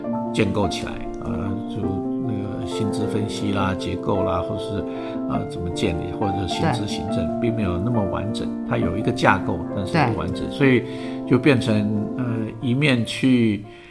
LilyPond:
\new Staff \with { instrumentName = "Upright piano" } { \time 3/4 \key a \phrygian \tempo 4 = 102 << { d''4 f''2 | g'4. a'8 bes'4 | c''4 e''2 | f''4. g''8 f''4 |
e''4. d''4 r8 | d''4. c''8 bes'4 | a'2~ a'8 r8 | } \\ { \tuplet 3/2 { bes,8 f'8 d'8 f'8 d'8 f'8 bes8 d'8 bes8 } | \tuplet 3/2 { c8 c'8 f'8 c'8 f'8 c'8 g8 f'8 c'8 } | \tuplet 3/2 { c8 a'8 e'8 a'8 e'8 a'8 c'8 e'8 c'8 } | \tuplet 3/2 { d8 f'8 d'8 f'8 d'8 f'8 a8 d'8 a8 } |
\tuplet 3/2 { bes,8 f'8 d'8 f'8 d'8 f'8 bes8 d'8 bes8 } | \tuplet 3/2 { c8 f'8 c'8 f'8 c'8 f'8 g8 c'8 g8 } | \tuplet 3/2 { c8 e'8 c'8 e'8 c'8 e'8 a8 c'8 a8 } | } >> }